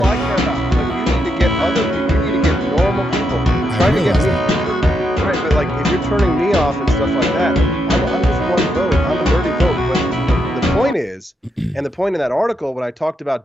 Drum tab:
CC |x-------|--------|--------|--------|
HH |--xxx-xx|x-xxx-xx|x-xxx-xx|x-xxx---|
SD |--o---o-|--o---o-|--o---o-|--o---oo|
BD |o---o---|o---o---|o---o---|o---o---|

CC |--------|--------|--------|--------|
HH |x-xxx-xx|x-xxx-xx|x-xxx-xx|x-xxx-xx|
SD |--o---o-|--o---o-|--o---o-|--o---o-|
BD |o---o---|o---o---|o---o---|o---o---|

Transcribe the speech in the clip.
all I care about. But you need to get other people. You need to get normal people. Trying to get me. That. You're turning right, but like if you're turning me off and stuff like that, I'm I'm just one vote. I'm a nerdy vote. But the the point is, and the point in that article when I talked about